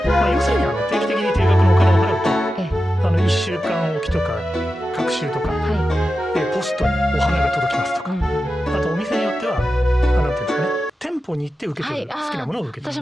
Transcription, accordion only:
0.06 0.69 F4 medium
0.06 0.30 B4 loud
0.32 0.75 C#5 medium
0.75 0.94 D5 medium
0.95 0.99 C#5 medium
1.01 1.05 C#5 medium
1.09 1.19 C#5 medium
1.20 1.38 B4 medium
1.39 2.48 E4 medium
1.39 2.48 A4 medium
2.72 2.98 A4 medium
2.98 3.18 B4 soft
3.19 3.50 C#5 medium
3.51 3.65 D5 medium
3.64 3.95 E5 medium
3.94 4.10 C#5 medium
4.11 4.35 D5 medium
4.35 4.81 E5 medium
4.81 5.01 A4 medium
5.02 5.24 B4 medium
5.27 5.47 A4 medium
5.48 5.72 G#4 medium
5.72 5.92 A#4 medium
5.93 6.18 C5 medium
6.17 6.37 A#4 medium
6.38 6.63 C5 medium
6.64 6.84 D#5 medium
6.83 7.96 F5 medium
8.21 8.47 A4 medium
8.46 8.67 B4 medium
8.66 8.98 C#5 medium
8.97 9.13 D5 medium
9.12 9.44 E5 medium
9.42 9.58 D5 medium
9.58 9.82 B4 medium
9.83 10.30 B4 medium
10.28 10.49 D5 medium
10.49 10.90 C#5 medium

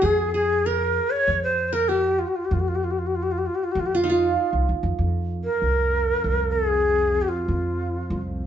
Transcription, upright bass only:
0.03 0.98 F2 medium
1.28 2.23 F2 medium
2.51 3.46 F2 loud
3.75 4.35 F2 medium
4.53 4.67 C2 medium
4.69 4.82 D#2 medium
4.83 4.98 F2 medium
4.99 5.47 F2 medium
5.62 6.09 C2 medium
6.24 7.19 C2 medium
7.48 7.96 F2 medium
8.10 8.46 C2 medium

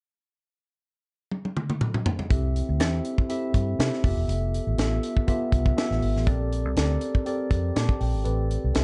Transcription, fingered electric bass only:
2.31 2.60 C2 medium
2.69 2.80 D2 medium
2.80 2.99 E2 medium
3.54 3.73 G2 medium
3.79 3.89 C3 loud
4.04 4.14 F1 medium
4.17 4.26 E1 medium
4.28 4.58 F1 medium
4.67 4.76 A1 medium
4.78 4.97 A1 medium
5.52 5.72 C2 loud
5.91 6.00 A1 medium
6.02 6.13 G#1 medium
6.16 6.27 A1 medium
6.27 6.65 A#1 medium
6.65 6.74 C2 medium
6.77 6.96 D2 medium
7.51 7.70 F2 medium
7.76 7.86 A#2 loud
8.01 8.15 A#1 medium
8.15 8.23 G#1 medium
8.26 8.55 A1 medium
8.64 8.73 C2 medium
8.75 8.83 C2 medium

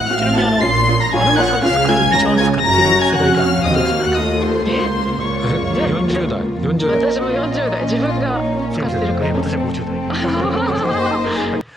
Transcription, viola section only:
0.10 0.18 C4 medium
0.10 0.18 F#4 medium
0.35 0.44 C4 medium
0.35 0.43 F#4 medium
0.60 0.68 C#4 medium
0.60 0.68 F4 medium
0.87 0.95 C#4 medium
0.87 0.96 F4 medium
1.12 1.21 C#4 medium
1.12 1.20 F4 medium
1.38 1.46 C#4 medium
1.38 1.46 F4 medium
1.62 1.70 C#4 medium
1.62 1.70 F4 medium
1.88 1.96 C#4 medium
1.88 1.96 F4 medium
2.13 2.21 C#4 medium
2.13 2.22 F4 medium
2.40 2.48 C#4 medium
2.40 2.48 F4 medium
2.64 3.11 C#4 medium
2.64 3.11 F#4 medium
3.14 3.63 C#4 medium
3.14 3.63 F#4 medium
3.64 3.89 C4 medium
3.64 4.14 F#4 medium
3.89 4.14 A#3 medium
4.15 4.67 A3 medium
4.15 4.65 F4 medium
4.67 5.19 A#3 medium
4.67 5.19 F4 medium
5.20 6.56 A#3 medium
5.20 6.57 F4 medium
6.80 7.28 A#3 soft
6.80 7.28 C#4 medium
7.31 7.80 A#3 medium
7.31 7.80 C#4 medium
7.81 8.82 A#3 medium
7.81 8.82 C#4 medium
8.83 9.83 A3 medium
8.83 9.83 C4 medium
9.84 10.83 A3 medium
9.84 10.34 C4 medium
10.35 10.85 C#4 medium
10.84 11.61 A#3 medium
10.84 11.61 D#4 medium

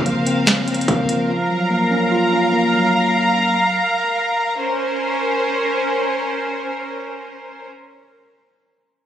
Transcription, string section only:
0.00 4.54 A#4 medium
0.00 1.26 C5 medium
0.00 1.26 F5 medium
1.29 4.55 F5 medium
1.29 4.55 A#5 medium
4.58 7.67 C#4 medium
4.58 7.67 A#4 medium
4.58 7.67 C5 medium

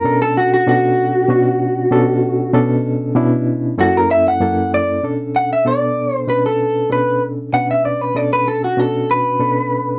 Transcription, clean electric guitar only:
0.00 0.20 A#4 loud
0.22 0.36 A4 medium
0.37 0.53 F#4 loud
0.54 0.67 F#4 medium
0.69 2.51 F#4 loud
3.81 3.96 F#4 loud
3.97 4.10 A#4 medium
4.11 4.26 E5 loud
4.28 4.72 F#5 loud
4.74 5.03 D5 loud
5.36 5.51 F#5 medium
5.53 5.66 E5 medium
5.67 6.15 D5 medium
6.15 6.27 C5 medium
6.30 6.45 B4 medium
6.46 6.90 A4 medium
6.92 7.22 B4 medium
7.54 7.69 F#5 medium
7.71 7.84 E5 medium
7.85 8.01 D5 medium
8.01 8.16 B4 medium
8.16 8.32 D5 medium
8.33 8.47 B4 medium
8.48 8.63 A4 medium
8.64 8.79 F#4 medium
8.79 9.09 A4 medium
9.11 9.99 B4 medium

